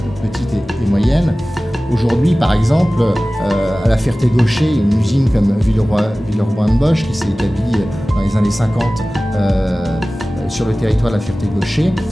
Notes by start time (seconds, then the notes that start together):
Already playing: C3 G3 E4
0.00 G1 A#3
0.16 E4, shaker
0.34 C2 A#3, cross-stick, ride, shaker
0.51 E4, shaker
0.69 E1 G3, cross-stick, ride, shaker
0.86 A#3, shaker
1.03 F1 F3 A5, kick, ride, shaker
1.21 C4, shaker
1.39 F1 E4, ride, shaker
1.56 A4, cross-stick, shaker
1.73 C2 E4, cross-stick, ride, shaker
1.91 A4, shaker
2.09 F1 C4, cross-stick, ride, shaker
2.27 E4, shaker
2.44 F1 F3 C6, kick, ride, shaker
2.62 C4, shaker
2.80 A1 E4, ride, shaker
2.96 A4, shaker
3.14 A1 E4 B5, cross-stick, ride, shaker
3.32 A4 A5, shaker
3.49 G1 C4 C6, cross-stick, ride, shaker
3.66 E4, shaker
3.84 A1 A2, kick, ride, shaker
4.02 G3, shaker
4.20 A1 C4, ride, shaker
4.37 E4, cross-stick, shaker
4.55 E2 C4, cross-stick, ride, shaker
4.72 E4, shaker
4.89 F2 G3, ride, shaker
5.08 C4, shaker
5.25 A2, kick, ride, shaker
5.44 A2 G3, shaker
5.61 A1 C4, kick, ride, shaker
5.79 C2 E4, shaker
5.96 C4, muted fingered electric bass stroke, cross-stick, ride, shaker
6.14 A1 E4, shaker
6.32 A2 G3, ride, shaker
6.49 C4, shaker
6.67 F1 F3 A5, kick, ride, tambourine, shaker
6.85 A3, shaker
7.03 F1 C4, ride, tambourine, shaker
7.20 E4, cross-stick, tambourine, shaker
7.38 C2 C4, cross-stick, ride, tambourine, shaker
7.55 E4, shaker
7.73 F1 A3, cross-stick, ride, tambourine, shaker
7.90 C4, shaker
8.08 F1 F3 C6, kick, ride, tambourine, shaker
8.26 A3, tambourine, shaker
8.43 A1 C4, ride, tambourine, shaker
8.61 E4, tambourine, shaker
8.79 A1 C4 B5, cross-stick, ride, tambourine, shaker
8.98 E4 A5, shaker
9.14 G1 A3 G5, cross-stick, ride, tambourine, shaker
9.32 C4, shaker
9.49 B1 B2, kick, ride, tambourine, shaker
9.67 A3, shaker
9.85 B1 D4, ride, tambourine, shaker
10.02 F4, cross-stick, shaker
10.20 F1 D4, cross-stick, ride, tambourine, shaker
10.37 F4, shaker
10.54 A1 A3, ride, tambourine, shaker
10.73 D4, shaker
10.90 B2, kick, ride, tambourine, shaker
11.08 A3, tambourine, shaker
11.25 F1 D4, ride, tambourine, shaker
11.43 F4, tambourine, shaker
11.61 A1 D4, cross-stick, ride, tambourine, shaker
11.79 F4, shaker
11.96 E1 A3, cross-stick, ride, tambourine, shaker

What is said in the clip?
petites et, moyennes. Aujourd'hui, par exemple, à la Ferté-Gaucher, une usine comme Villeroy-de-Bosch, qui s'est établie dans les années 50 euh, sur le territoire de la Ferté-Gaucher.